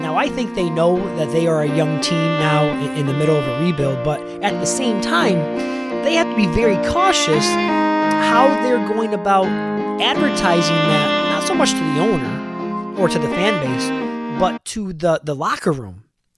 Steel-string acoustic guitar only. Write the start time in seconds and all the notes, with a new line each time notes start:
Already playing: F3 A#3 C4 F4
0.24 F3 A#3 C4 F4
0.59 F3 A#3 C4 F4
0.95 A#2 D3 F3 A#3 C4 F4
1.66 C3 D#3 C4 D4 G4
2.02 C4 D4 G4
2.37 C3 D#3 C4 D4 G4
2.72 C4 D4 G4
3.05 F3 A#3 D4 F4
3.43 A#3 D4 F4
3.77 A#2 F3 A#3 D4 F4
4.48 A#2 F3 A#3 D4 F4
4.84 A#3 D4 F4
5.18 A#2 F3 A#3 D4 F4
5.54 A#3 D4 F4
5.89 F3 A#3 D4 F4
6.60 A#2 F3 A#3 D4 F4
6.95 A#3 D4 F4
7.31 G#2 D#3 G#3 C4 D#4 G#4
7.67 G#3 C4 D#4 G#4
8.02 G#2 D#3 G#3 C4 D#4 G#4
8.38 G#3 C4 D#4 G#4
8.71 G#3 C4 D#4 G#4
9.42 G#2 D#3 G#3 C4 D#4 G#4
9.77 G#3 C4 D#4 G#4
10.14 F2 C3 F3 G#3 C4 F4
10.49 F3 G#3 C4 F4
10.83 F2 C3 F3 G#3 C4 F4
11.20 F3 G#3 C4 F4
11.53 F3 G#3 C4 F4
12.24 F2 C3 F3 G#3 C4 F4
12.59 F3 G#3 C4 F4
12.96 D#3 A#3 D#4 G4
13.31 A#3 G4
13.65 D#3 A#3 D#4 G4
14.00 A#3 D#4 G4
14.34 D#3 A#3 D#4 G4